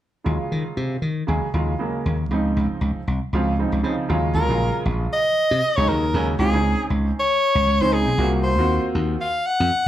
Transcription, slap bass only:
0.26 0.37 D#2 medium
0.52 0.63 D#3 medium
0.77 0.97 C3 medium
1.02 1.23 D#3 medium
1.28 1.39 D#2 medium
1.54 1.74 D#2 medium
2.06 2.26 D#2 medium
2.31 2.51 C#2 medium
2.57 2.68 C#2 medium
2.71 muted slap bass stroke soft
2.81 2.93 C#2 medium
3.07 3.19 C2 medium
3.33 3.64 C#2 medium
3.72 3.82 C#2 medium
3.84 3.95 C#3 medium
4.09 4.30 D#2 medium
4.34 4.49 D#2 medium
4.49 4.69 A#1 medium
4.85 5.06 A#1 medium
5.51 5.60 C3 medium
5.77 5.87 C#2 medium
5.89 6.09 D#2 medium
6.14 6.34 D#2 medium
6.39 6.50 C#2 loud
6.53 6.74 C#2 medium
6.90 7.11 C#2 medium
7.55 7.65 C#2 medium
7.67 7.78 C#2 medium
7.81 8.07 C#2 medium
8.07 8.16 B1 medium
8.18 8.57 C2 medium
8.57 8.78 D#2 medium
8.95 9.15 D#2 medium
9.60 9.69 F2 medium

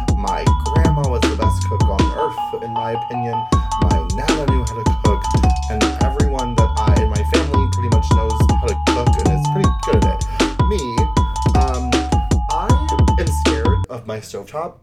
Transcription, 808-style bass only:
0.08 0.45 F#1 loud
0.47 0.67 D2 loud
0.66 0.75 C#2 loud
0.76 0.85 D2 loud
0.85 1.03 D3 loud
1.04 1.41 D2 loud
1.42 1.79 F#2 loud
1.80 1.99 D2 loud
3.52 3.73 F#1 loud
3.72 3.81 F1 loud
3.82 4.09 F#1 loud
4.10 4.46 F#1 loud
4.48 4.66 C#2 loud
4.86 5.05 F#1 loud
5.05 5.26 F#1 loud
5.24 5.34 C#2 loud
5.35 5.98 C#2 loud
6.01 6.19 F#1 loud
6.20 6.57 F#1 loud
6.58 6.79 D2 loud
6.77 6.87 C#2 loud
6.87 7.14 D2 loud
7.15 7.52 D2 loud
7.54 7.90 F#2 loud
7.92 8.10 D2 loud
8.11 8.39 D2 loud
8.40 9.04 D2 loud
9.07 9.25 D2 loud
9.26 9.62 D3 loud
9.64 9.84 F#1 loud
9.83 9.93 F1 loud
9.93 10.20 F#1 loud
10.21 10.58 F#1 loud
10.59 10.78 C#2 loud
10.98 11.16 F#1 loud
11.17 11.37 F#1 loud
11.36 11.45 C#2 loud
11.46 12.10 C#2 loud
12.12 12.31 F#1 loud
12.31 12.68 F#1 loud
12.70 12.90 D2 loud
12.89 12.98 C#2 loud
12.99 13.26 D2 loud
13.27 13.64 D2 loud
13.65 13.84 F#2 loud

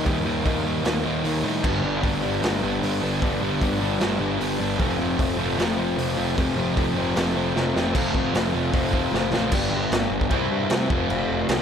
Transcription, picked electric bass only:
0.06 0.25 D#2 loud
0.25 0.44 D#2 medium
0.46 0.83 D#2 medium
0.84 1.03 D#2 medium
1.05 1.24 D#2 medium
1.25 1.43 D#2 medium
1.43 1.65 A2 medium
1.64 1.82 G1 loud
1.83 2.02 G1 medium
2.03 2.41 G1 medium
2.43 2.61 G1 medium
2.63 2.81 G1 medium
2.82 3.01 G1 medium
3.02 3.21 G1 medium
3.22 3.41 G1 medium
3.41 3.60 G1 medium
3.61 3.99 G1 medium
4.01 4.19 G1 loud
4.20 4.39 G1 loud
4.41 4.59 G1 medium
4.61 4.79 G1 medium
4.79 4.98 F1 loud
4.99 5.18 F1 medium
5.19 5.56 F1 medium
5.59 5.77 F1 medium
5.78 5.97 F1 medium
5.98 6.17 F1 medium
6.18 6.37 F1 medium
6.38 6.56 F1 loud
6.58 6.76 F1 medium
6.77 7.14 F1 medium
7.16 7.35 F1 medium
7.37 7.55 F1 loud
7.56 7.74 F1 loud
7.75 7.94 F1 medium
7.95 8.12 F1 loud
8.14 8.31 F1 medium
8.34 8.51 F1 loud
8.53 8.70 F1 medium
8.73 9.07 F1 medium
9.13 9.30 F1 loud
9.32 9.49 A1 medium
9.52 9.66 G1 loud
9.71 9.85 G1 loud
9.91 10.05 G1 loud
10.11 10.25 G1 medium
10.31 10.45 C2 loud
10.51 10.65 G2 loud
10.71 10.85 C3 medium
10.90 11.04 F1 medium
11.10 11.24 F1 loud
11.30 11.43 F1 medium
11.49 11.62 C2 loud

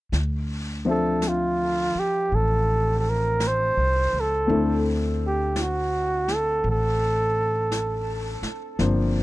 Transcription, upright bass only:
0.12 1.90 D2 medium
1.95 muted upright bass stroke soft
2.32 3.72 A1 medium
3.77 4.10 C2 soft
4.13 4.46 C#2 medium
4.50 6.60 D2 medium
6.64 8.39 A1 medium
8.42 muted upright bass stroke soft
8.79 9.22 G1 medium

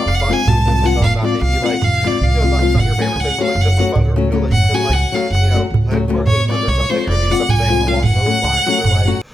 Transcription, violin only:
0.08 0.16 F5 loud
0.14 0.21 F#5 medium
0.20 0.34 F5 medium
0.33 0.49 G#5 loud
0.47 0.87 A5 medium
0.85 1.01 F#5 medium
1.03 1.12 F5 loud
1.25 1.40 D5 medium
1.42 1.67 F5 medium
1.65 1.85 F#5 medium
1.83 2.08 F5 medium
2.07 2.25 D5 medium
2.23 2.81 F5 medium
2.80 3.03 F#5 medium
3.01 3.21 G#5 medium
3.19 3.40 F#5 medium
3.43 3.62 F5 medium
3.61 3.81 F#5 medium
4.52 4.76 F#5 medium
4.74 4.94 G#5 medium
4.93 5.16 F#5 medium
5.15 5.32 F5 medium
5.33 5.53 F#5 medium
6.26 6.48 C#5 medium
6.50 6.70 D5 medium
6.68 6.91 C#5 medium
6.90 7.08 C5 medium
7.09 7.33 D5 medium
7.31 7.51 F#5 medium
7.49 7.90 G#5 loud
7.88 8.04 F5 medium
8.04 9.22 F#5 loud

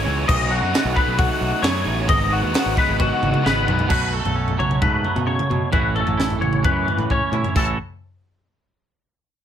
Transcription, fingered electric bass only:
0.06 0.27 C#2 loud
0.29 0.60 B1 loud
0.62 0.72 F#2 medium
0.85 0.95 B1 loud
1.07 1.28 B1 medium
1.41 1.51 B1 loud
1.62 1.84 F#2 medium
1.86 2.07 A1 loud
2.09 2.41 G#1 loud
2.42 2.53 D#2 medium
2.66 2.76 G#1 loud
2.88 3.10 G#1 medium
3.22 3.33 G#1 loud
3.45 3.66 G#1 medium
3.68 3.88 B1 medium
3.90 4.22 B1 medium
4.25 4.57 B1 medium
4.59 4.83 B1 medium
4.82 5.03 G#2 loud
5.15 5.37 B2 medium
5.50 5.61 B2 medium
5.73 6.05 A1 loud
6.07 6.39 A1 medium
6.40 6.66 A1 medium
6.65 6.86 F#2 loud
6.97 7.19 A2 medium
7.32 7.43 A2 medium
7.56 7.77 A1 medium

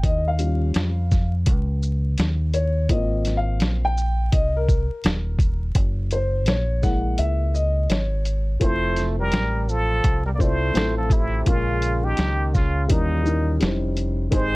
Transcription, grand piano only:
0.05 0.26 D#5 loud
0.28 1.31 F5 medium
0.39 0.89 G3 medium
0.39 0.89 C#4 medium
0.39 0.90 F4 medium
2.54 2.87 C#5 medium
2.89 3.93 A#3 medium
2.89 3.93 C4 soft
2.89 3.93 F4 medium
2.89 3.34 D#5 medium
3.37 3.86 F5 medium
3.85 4.29 G5 loud
4.32 4.55 D#5 loud
4.57 5.60 A#4 loud
6.12 6.49 C5 medium
6.48 6.84 C#5 medium
6.82 7.85 G#3 medium
6.82 7.86 A#3 medium
6.82 7.86 E4 medium
6.82 7.16 F#5 loud
7.19 7.55 E5 medium
7.54 7.91 D#5 medium
7.90 8.57 C#5 medium
8.60 9.86 F3 medium
8.60 9.86 C4 medium
8.60 9.87 E4 medium
8.60 9.87 F4 medium
8.60 9.88 C5 medium
10.38 10.71 A3 medium
10.38 10.71 C4 medium
10.38 10.71 E4 medium
10.38 10.72 F4 medium
10.38 10.72 D5 medium
10.74 11.38 A3 medium
10.74 11.38 C4 medium
10.74 11.39 E4 medium
10.74 11.39 F4 medium
10.78 11.40 A4 medium
11.45 12.71 G#3 medium
11.45 12.72 A#3 medium
11.45 12.72 C#4 medium
11.45 12.73 F4 medium
11.45 12.73 A#4 medium
12.88 13.22 E3 medium
12.88 13.20 G3 medium
12.88 13.21 C#4 medium
12.88 13.21 D#4 medium
12.88 13.22 A#4 medium
13.24 13.57 E3 medium
13.24 13.56 G3 medium
13.24 13.57 C#4 medium
13.24 13.57 D#4 medium
13.24 13.58 A#4 medium
13.60 14.24 G3 medium
13.60 14.24 C#4 medium
13.60 14.24 D#4 medium
13.60 14.25 E4 medium
13.60 14.25 C5 medium
14.30 14.55 D#3 medium
14.30 14.55 C4 medium
14.30 14.55 D#4 medium
14.30 14.55 G4 medium
14.30 14.55 C5 medium

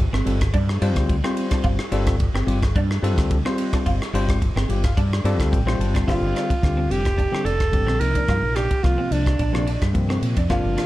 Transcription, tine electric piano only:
0.26 0.38 G3 medium
0.26 0.38 C4 medium
0.26 0.38 F4 medium
0.26 0.38 A4 medium
0.41 0.47 F4 soft
0.41 0.48 A4 soft
0.82 1.15 G3 medium
0.82 1.15 C4 medium
0.82 1.15 F4 medium
0.82 1.15 C5 loud
1.24 1.79 G3 medium
1.24 1.79 C4 medium
1.24 1.79 F4 medium
1.24 1.79 C5 medium
1.92 2.14 G3 loud
1.92 2.14 C4 medium
1.92 2.15 F4 medium
1.92 2.15 A4 loud
2.19 2.27 F4 soft
2.19 2.27 A4 soft
2.47 2.59 G3 medium
2.47 2.59 C4 medium
2.47 2.59 F4 medium
2.47 2.59 G4 medium
2.62 2.68 F4 soft
3.02 3.36 G3 medium
3.02 3.36 C4 medium
3.02 3.36 F4 medium
3.02 3.37 A4 medium
3.45 4.00 G3 medium
3.45 4.00 C4 medium
3.45 4.01 F4 medium
3.45 4.01 C5 medium
4.14 4.36 G3 medium
4.14 4.36 C4 medium
4.14 4.36 F4 medium
4.14 4.37 C5 loud
4.42 4.49 F4 soft
4.42 4.49 C5 soft
4.69 4.81 G3 medium
4.69 4.81 C4 medium
4.69 4.81 F4 medium
4.69 4.81 G4 medium
4.69 4.83 C5 medium
4.84 4.90 F4 soft
4.84 4.91 A4 soft
4.84 4.96 F5 medium
4.98 5.23 D5 medium
5.25 5.58 G3 loud
5.25 5.58 C4 medium
5.25 5.58 F4 medium
5.25 5.58 A4 loud
5.25 5.38 D5 medium
5.39 5.51 F5 medium
5.52 5.78 G5 medium
5.66 6.07 G3 medium
5.66 6.07 C4 medium
5.66 6.08 F4 medium
5.66 6.08 C5 loud
5.80 6.06 A5 medium
6.07 6.52 D3 medium
6.07 6.52 G3 medium
6.07 6.53 C4 medium
6.07 6.53 F4 medium
6.63 6.85 D3 medium
6.63 6.85 G3 medium
6.63 6.86 C4 medium
6.63 6.86 G4 medium
6.89 7.01 D3 medium
6.89 7.02 G3 medium
6.89 7.02 C4 medium
6.89 7.02 G4 medium
7.04 7.11 C4 soft
7.04 7.11 D4 soft
7.31 7.42 D3 medium
7.31 7.43 G3 medium
7.31 7.43 C4 medium
7.31 7.43 G4 medium
7.44 7.52 C4 soft
7.44 7.52 D4 soft
7.59 7.66 C4 soft
7.59 7.66 F4 soft
7.72 8.00 D3 medium
7.72 8.00 G3 medium
7.72 8.01 C4 medium
7.72 8.01 G4 medium
7.99 8.67 C3 medium
7.99 8.67 F3 medium
7.99 8.68 A#3 soft
7.99 8.68 D#4 medium
8.83 9.06 C3 medium
8.83 9.06 F3 medium
8.83 9.06 A#3 medium
8.83 9.06 F4 medium
9.11 9.23 C3 medium
9.11 9.23 F3 medium
9.11 9.23 A#3 soft
9.11 9.24 D4 medium
9.25 9.32 A#3 soft
9.25 9.33 D4 soft
9.53 9.64 C3 medium
9.53 9.64 F3 medium
9.53 9.64 A#3 medium
9.53 9.64 D4 loud
9.65 9.73 A#3 soft
9.65 9.74 C4 soft
9.80 9.87 A#3 soft
9.80 9.88 D4 soft
9.93 10.39 C3 medium
9.93 10.39 F3 medium
9.93 10.39 A#3 medium
9.93 10.39 C4 medium
10.49 10.86 C3 medium
10.49 10.86 F3 medium
10.49 10.86 A#3 medium
10.49 10.86 D4 loud

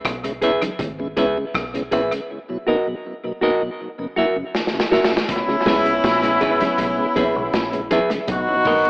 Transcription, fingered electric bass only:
0.05 0.58 B1 loud
0.79 1.13 G#1 medium
1.18 1.35 C#2 loud
1.55 1.89 B1 medium
1.93 2.10 A#1 loud
5.67 6.00 C#2 loud
6.04 6.38 A#1 loud
6.41 6.59 G#1 loud
6.79 6.96 B1 loud
7.17 7.34 A#1 medium
7.36 7.52 B1 medium
7.54 7.88 A#1 medium
8.29 8.62 B1 loud
8.66 8.84 B1 medium

